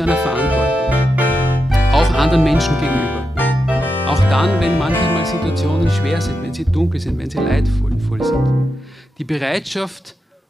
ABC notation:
X:1
M:4/4
L:1/8
Q:"Swing" 1/4=145
K:Gmix
V:1 name="Saxophone section"
[EAcg] [DAcf] [DAce]2 [CFAd] [CFAd]2 z | [FBdg] [DGBf] [DGBe]2 [B,FGd] [B,FGd]2 z | [DG_Bf] [CGBe] [CGBd]2 [_B,EGc]2 [B,EGd] [A,DFc]- | [A,DFc]2 [F,CDA]2 [G,DFB]3 z |
[K:Cmix] z8 | z8 |]
V:2 name="Grand piano"
z8 | z8 | z8 | z8 |
[K:Cmix] z3 [F,A,CDG] z3 [E,B,CDB] | [E,B,CDG] z6 z |]
V:3 name="Upright bass" clef=bass
D,,2 _D,, z C,,2 F,,,2 | G,,,2 A,,,2 B,,,2 D,,2 | C,,2 F,,2 G,,2 (3E,, C,, _B,,, | F,, z ^F,,2 G,,2 E,,2 |
[K:Cmix] F,,2 D,,2 G,,,2 A,,, z | C,, z6 z |]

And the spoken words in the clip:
einer Verantwortung, auch anderen Menschen gegenüber. Auch dann, wenn manchmal Situationen schwer sind, wenn sie dunkel sind, wenn sie leidvoll sind. Die Bereitschaft,